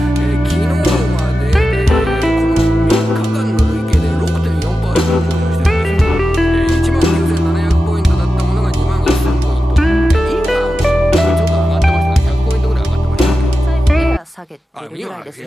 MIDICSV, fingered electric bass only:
0, 0, Header, 1, 2, 480
1, 0, Start_track
1, 0, Key_signature, 1, "minor"
1, 0, Tempo, 685714
1, 1310, Time_signature, 12, 3, 24, 8
1, 9921, End_track
2, 0, Start_track
2, 0, Title_t, "Fingered electric bass"
2, 0, Program_c, 0, 33
2, 0, Note_on_c, 0, 35, 96
2, 324, Note_off_c, 0, 35, 0
2, 352, Note_on_c, 0, 40, 77
2, 572, Note_off_c, 0, 40, 0
2, 588, Note_on_c, 0, 35, 76
2, 1314, Note_off_c, 0, 35, 0
2, 1314, Note_on_c, 0, 33, 93
2, 1764, Note_off_c, 0, 33, 0
2, 1798, Note_on_c, 0, 33, 80
2, 2015, Note_off_c, 0, 33, 0
2, 2034, Note_on_c, 0, 45, 83
2, 2724, Note_off_c, 0, 45, 0
2, 2756, Note_on_c, 0, 40, 100
2, 3206, Note_off_c, 0, 40, 0
2, 3235, Note_on_c, 0, 33, 73
2, 3454, Note_off_c, 0, 33, 0
2, 3472, Note_on_c, 0, 40, 75
2, 4196, Note_on_c, 0, 28, 90
2, 4206, Note_off_c, 0, 40, 0
2, 4646, Note_off_c, 0, 28, 0
2, 4670, Note_on_c, 0, 28, 83
2, 4891, Note_off_c, 0, 28, 0
2, 4917, Note_on_c, 0, 40, 83
2, 5607, Note_off_c, 0, 40, 0
2, 5639, Note_on_c, 0, 35, 102
2, 6088, Note_off_c, 0, 35, 0
2, 6120, Note_on_c, 0, 28, 84
2, 6338, Note_off_c, 0, 28, 0
2, 6359, Note_on_c, 0, 35, 81
2, 7077, Note_off_c, 0, 35, 0
2, 7077, Note_on_c, 0, 28, 86
2, 7527, Note_off_c, 0, 28, 0
2, 7558, Note_on_c, 0, 28, 79
2, 7777, Note_off_c, 0, 28, 0
2, 7795, Note_on_c, 0, 40, 79
2, 8486, Note_off_c, 0, 40, 0
2, 8514, Note_on_c, 0, 35, 88
2, 8966, Note_off_c, 0, 35, 0
2, 8999, Note_on_c, 0, 28, 68
2, 9217, Note_off_c, 0, 28, 0
2, 9235, Note_on_c, 0, 35, 79
2, 9921, Note_off_c, 0, 35, 0
2, 9921, End_track
0, 0, End_of_file